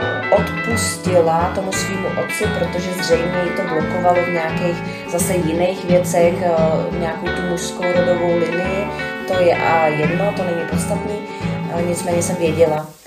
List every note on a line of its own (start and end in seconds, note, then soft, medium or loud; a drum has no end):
0.00 0.23 A2 medium
0.00 0.23 A3 medium
0.00 0.23 C4 medium
0.00 0.23 F#4 medium
0.00 0.22 A4 medium
0.00 0.21 D5 medium
0.00 0.23 F#5 loud
0.22 0.36 C4 soft
0.22 0.37 F#4 medium
0.22 0.36 A4 medium
0.22 0.35 C5 medium
0.22 0.35 E5 loud
0.22 muted upright bass stroke medium
0.36 0.57 E2 medium
0.36 0.58 E3 medium
0.36 0.58 G#3 medium
0.36 0.58 D4 medium
0.36 0.57 E4 medium
0.36 0.56 B4 medium
0.36 0.55 C5 medium
0.36 0.56 E5 medium
0.57 0.70 D4 soft
0.57 0.71 E4 medium
0.57 0.71 B4 medium
0.57 0.69 C5 medium
0.57 0.69 E5 loud
0.57 muted upright bass stroke medium
0.70 0.91 F#2 loud
0.70 0.92 G#3 medium
0.70 0.92 D4 medium
0.70 0.91 E4 medium
0.70 0.90 B4 medium
0.70 0.91 E5 loud
0.91 1.04 D4 soft
0.91 1.04 E4 medium
0.91 1.05 B4 medium
0.91 muted upright bass stroke medium
1.05 1.26 G#2 medium
1.05 1.26 E3 medium
1.05 1.26 G#3 loud
1.05 1.27 D4 medium
1.05 1.26 E4 medium
1.05 1.24 B4 loud
1.26 1.39 D4 medium
1.26 1.39 E4 medium
1.26 1.39 B4 medium
1.26 muted upright bass stroke medium
1.39 1.60 E2 medium
1.39 1.61 G#3 medium
1.39 1.61 D4 medium
1.39 1.61 E4 medium
1.39 1.59 B4 medium
1.61 1.74 D4 medium
1.61 1.74 E4 medium
1.61 1.74 B4 medium
1.73 2.13 A1 medium
1.73 1.95 A2 medium
1.73 1.95 E3 medium
1.73 1.95 G3 medium
1.73 1.95 C#4 medium
1.73 1.94 E4 medium
1.73 2.25 G4 loud
1.73 1.93 A4 medium
1.94 2.06 G3 soft
1.94 2.07 C#4 soft
1.94 2.08 E4 soft
1.94 2.08 A4 soft
2.07 2.29 G3 medium
2.07 2.28 C#4 medium
2.07 2.27 E4 medium
2.07 2.27 A4 medium
2.28 2.41 G3 soft
2.28 2.42 C#4 soft
2.28 2.42 E4 medium
2.28 2.42 E4 loud
2.28 2.42 A4 medium
2.28 muted upright bass stroke medium
2.42 2.82 E2 medium
2.42 2.64 A2 medium
2.42 2.64 E3 medium
2.42 2.64 G3 medium
2.42 2.64 C#4 medium
2.42 2.63 E4 medium
2.42 2.65 F#4 loud
2.42 2.63 A4 medium
2.64 2.75 G3 soft
2.64 2.76 C#4 soft
2.64 2.76 E4 medium
2.64 2.98 E4 medium
2.64 2.77 A4 medium
2.76 2.98 G3 medium
2.76 2.98 C#4 medium
2.76 2.97 E4 medium
2.76 2.97 A4 medium
2.98 3.11 G3 soft
2.98 3.12 C#4 soft
2.98 3.12 E4 medium
2.98 3.12 F#4 medium
2.98 3.11 A4 medium
2.98 muted upright bass stroke medium
3.11 3.51 D2 medium
3.11 3.33 D3 medium
3.11 3.33 A3 medium
3.11 3.33 C4 medium
3.11 3.34 E4 medium
3.11 3.32 F#4 medium
3.11 3.31 A4 medium
3.32 3.45 C4 soft
3.32 3.45 D4 medium
3.32 3.46 F#4 soft
3.32 3.46 A4 medium
3.45 3.67 A3 medium
3.45 3.68 C4 medium
3.45 3.68 D4 medium
3.45 3.67 F#4 medium
3.45 3.66 A4 medium
3.67 4.17 C4 loud
3.67 3.79 C4 soft
3.67 3.79 F#4 soft
3.67 3.80 A4 medium
3.67 muted upright bass stroke medium
3.80 4.20 A1 medium
3.80 4.02 D3 medium
3.80 4.02 A3 medium
3.80 4.02 C4 medium
3.80 4.02 F#4 medium
3.80 4.00 A4 medium
4.02 4.14 C4 soft
4.02 4.15 F#4 medium
4.02 4.15 A4 medium
4.15 4.37 A3 medium
4.15 4.37 C4 medium
4.15 4.38 E4 loud
4.15 4.36 F#4 medium
4.15 4.35 A4 medium
4.36 4.48 C4 soft
4.36 4.49 D4 medium
4.36 4.49 F#4 soft
4.36 4.48 A4 medium
4.36 muted upright bass stroke medium
4.48 4.89 A1 medium
4.48 4.70 A2 medium
4.48 4.71 E3 medium
4.48 4.71 G3 medium
4.48 4.71 C#4 medium
4.48 5.49 C#4 medium
4.48 4.70 G4 medium
4.48 4.69 A4 medium
4.70 4.82 G3 soft
4.70 4.83 C#4 soft
4.70 4.84 G4 medium
4.70 4.84 A4 medium
4.84 5.06 G3 medium
4.84 5.05 C#4 medium
4.84 5.05 G4 medium
4.84 5.04 A4 medium
5.05 5.18 G3 soft
5.05 5.19 C#4 medium
5.05 5.19 G4 medium
5.05 5.19 A4 medium
5.19 5.58 E1 medium
5.19 5.41 A2 medium
5.19 5.41 E3 medium
5.19 5.41 G3 medium
5.19 5.40 C#4 medium
5.19 5.40 G4 medium
5.19 5.39 A4 medium
5.40 5.52 G3 medium
5.40 5.53 C#4 medium
5.40 5.53 G4 medium
5.40 5.53 A4 medium
5.53 5.75 G3 medium
5.53 5.75 C#4 medium
5.53 5.75 G4 medium
5.53 5.74 A4 medium
5.75 5.88 G3 soft
5.75 5.88 C#4 medium
5.75 5.88 G4 medium
5.75 5.88 A4 medium
5.75 muted upright bass stroke medium
5.88 6.03 A1 medium
5.88 6.10 A2 medium
5.88 6.10 E3 medium
5.88 6.10 G3 loud
5.88 6.10 C#4 medium
5.88 6.10 G4 loud
5.88 6.09 A4 medium
6.10 6.20 G3 medium
6.10 6.21 C#4 medium
6.10 6.22 G4 medium
6.10 6.22 A4 medium
6.10 muted upright bass stroke medium
6.22 6.41 A1 medium
6.22 6.44 G3 medium
6.22 6.44 C#4 medium
6.22 6.44 G4 medium
6.22 6.43 A4 medium
6.44 6.56 G3 medium
6.44 6.56 C#4 medium
6.44 6.56 G4 medium
6.44 6.57 A4 medium
6.44 muted upright bass stroke medium
6.57 6.75 B1 medium
6.57 6.78 A2 medium
6.57 6.78 E3 medium
6.57 6.79 G3 medium
6.57 6.79 C#4 medium
6.57 6.78 G4 loud
6.57 6.77 A4 loud
6.78 6.90 G3 soft
6.78 6.90 C#4 medium
6.78 6.91 G4 medium
6.78 6.91 A4 medium
6.91 7.10 C#2 medium
6.91 7.13 G3 medium
6.91 7.13 C#4 medium
6.91 7.12 G4 medium
6.91 7.11 A4 medium
7.12 7.26 G3 soft
7.12 7.26 C#4 soft
7.12 7.26 G4 medium
7.12 7.26 A4 medium
7.12 muted upright bass stroke medium
7.26 7.65 D2 medium
7.26 7.48 D3 medium
7.26 7.48 A3 medium
7.26 7.48 C4 medium
7.26 7.58 F#4 medium
7.26 7.47 F#4 medium
7.26 7.46 A4 medium
7.47 7.59 C4 soft
7.47 7.60 F#4 soft
7.47 7.60 A4 medium
7.60 7.82 A3 medium
7.60 7.82 C4 medium
7.60 7.82 F#4 medium
7.60 7.81 A4 medium
7.82 7.94 C4 soft
7.82 7.94 E4 loud
7.82 7.94 F#4 soft
7.82 7.95 A4 medium
7.82 muted upright bass stroke medium
7.94 8.34 A1 medium
7.94 8.16 D3 medium
7.94 8.16 A3 medium
7.94 8.16 C4 medium
7.94 8.15 F#4 medium
7.94 8.18 F#4 loud
7.94 8.14 A4 medium
8.15 8.28 C4 soft
8.15 8.52 E4 loud
8.15 8.28 F#4 medium
8.15 8.29 A4 medium
8.28 8.50 A3 medium
8.28 8.51 C4 medium
8.28 8.50 F#4 medium
8.28 8.48 A4 medium
8.49 8.63 C4 soft
8.49 8.63 F#4 soft
8.49 8.65 F#4 loud
8.49 8.63 A4 soft
8.49 muted upright bass stroke medium
8.63 9.03 D2 medium
8.63 8.85 D3 medium
8.63 8.85 A3 medium
8.63 8.86 C4 medium
8.63 8.87 E4 loud
8.63 8.84 F#4 medium
8.63 8.83 A4 medium
8.84 8.97 C4 soft
8.84 9.00 D4 medium
8.84 8.98 F#4 soft
8.84 8.98 A4 medium
8.98 9.20 A3 medium
8.98 9.20 C4 medium
8.98 9.32 F#4 loud
8.98 9.19 F#4 medium
8.98 9.18 A4 medium
9.19 9.32 C4 soft
9.19 9.32 F#4 soft
9.19 9.33 A4 soft
9.19 muted upright bass stroke medium
9.33 9.72 A1 medium
9.33 9.54 D3 medium
9.33 9.54 A3 medium
9.33 9.55 C4 medium
9.33 9.39 F#4 loud
9.33 9.55 F#4 medium
9.33 9.53 A4 medium
9.55 9.67 C4 medium
9.55 10.02 E4 loud
9.55 9.67 F#4 medium
9.55 9.68 A4 medium
9.67 9.89 A3 medium
9.67 9.89 C4 medium
9.67 9.89 F#4 medium
9.67 9.88 A4 medium
9.89 10.03 C4 soft
9.89 10.03 F#4 soft
9.89 10.02 A4 medium
9.89 muted upright bass stroke medium
10.02 10.42 A1 medium
10.02 10.24 A2 medium
10.02 10.24 E3 medium
10.02 10.24 G3 medium
10.02 10.23 C#4 medium
10.02 10.68 F#4 medium
10.02 10.23 G4 medium
10.02 10.22 A4 medium
10.24 10.35 G3 soft
10.24 10.36 C#4 soft
10.24 10.37 G4 medium
10.24 10.37 A4 medium
10.36 10.58 G3 medium
10.36 10.58 C#4 medium
10.36 10.58 G4 medium
10.36 10.57 A4 medium
10.58 10.71 G3 soft
10.58 10.71 C#4 medium
10.58 10.72 G4 medium
10.58 10.71 A4 medium
10.58 muted upright bass stroke medium
10.71 11.11 E2 medium
10.71 10.93 A2 medium
10.71 10.93 E3 medium
10.71 10.93 G3 medium
10.71 10.94 C#4 medium
10.71 10.94 G4 medium
10.71 10.93 A4 medium
10.94 11.06 G3 soft
10.94 11.06 C#4 medium
10.94 11.07 G4 medium
10.94 11.07 A4 medium
11.07 11.28 G3 medium
11.07 11.28 C#4 medium
11.07 11.27 G4 medium
11.07 11.27 A4 medium
11.27 11.40 G3 medium
11.27 11.41 C#4 medium
11.27 11.41 G4 medium
11.27 11.41 A4 medium
11.27 muted upright bass stroke medium
11.40 11.55 A1 medium
11.40 11.62 A2 medium
11.40 11.62 E3 medium
11.40 11.63 G3 medium
11.40 11.63 C#4 loud
11.40 11.62 G4 loud
11.40 11.62 A4 medium
11.63 11.75 G3 medium
11.63 11.75 C#4 medium
11.63 11.76 G4 medium
11.63 11.76 A4 medium
11.75 11.93 A1 medium
11.75 11.97 G3 medium
11.75 11.97 C#4 medium
11.75 11.97 G4 medium
11.75 11.96 A4 medium
11.96 12.10 G3 soft
11.96 12.10 C#4 medium
11.96 12.10 G4 medium
11.96 12.10 A4 medium
11.96 muted upright bass stroke medium
12.10 12.28 G1 medium
12.10 12.32 A2 medium
12.10 12.32 E3 medium
12.10 12.32 G3 medium
12.10 12.32 C#4 loud
12.10 12.31 G4 medium
12.10 12.31 A4 medium
12.32 12.44 G3 medium
12.32 12.44 C#4 medium
12.32 12.45 G4 medium
12.32 12.44 A4 medium
12.45 12.63 F#1 medium
12.45 12.66 G3 medium
12.45 12.66 C#4 medium
12.45 12.65 G4 medium
12.45 12.64 A4 medium
12.66 12.79 G3 medium
12.66 12.79 C#4 medium
12.66 12.79 G4 medium
12.66 12.79 A4 medium